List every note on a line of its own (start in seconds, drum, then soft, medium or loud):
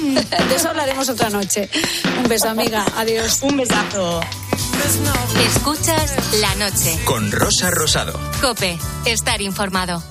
0.18 kick medium
0.18 closed hi-hat medium
0.39 snare loud
0.39 ride medium
0.60 closed hi-hat medium
0.80 ride soft
0.91 finger snap medium
1.01 closed hi-hat medium
1.22 kick loud
1.22 ride medium
1.42 closed hi-hat medium
1.63 ride soft
1.84 finger snap medium
1.84 kick medium
1.84 closed hi-hat medium
2.04 snare loud
2.04 ride medium
2.15 finger snap medium
2.25 kick loud
2.25 closed hi-hat medium
2.46 ride soft
2.67 kick medium
2.67 closed hi-hat medium
2.87 kick loud
2.87 ride medium
3.08 closed hi-hat medium
3.29 ride soft
3.49 kick medium
3.49 closed hi-hat medium
3.70 snare loud
3.70 ride medium
3.91 closed hi-hat medium
4.11 ride soft
4.22 finger snap medium
4.32 closed hi-hat medium
4.53 kick loud
4.53 ride medium
4.73 snare medium
4.73 closed hi-hat medium
4.94 ride medium
5.15 finger snap medium
5.15 kick medium
5.15 closed hi-hat medium
5.35 snare loud
5.35 ride medium
5.46 finger snap medium
5.56 kick loud
5.56 closed hi-hat medium
5.77 ride soft
5.97 kick medium
5.97 closed hi-hat medium
6.18 kick loud
6.18 crash medium
7.22 mid tom medium
7.33 floor tom medium
7.42 kick loud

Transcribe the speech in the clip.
De eso hablaremos otra noche. Un beso, amiga. Adiós. Un besazo. Escuchas la noche. Con Rosa Rosado. Cope, estar informado.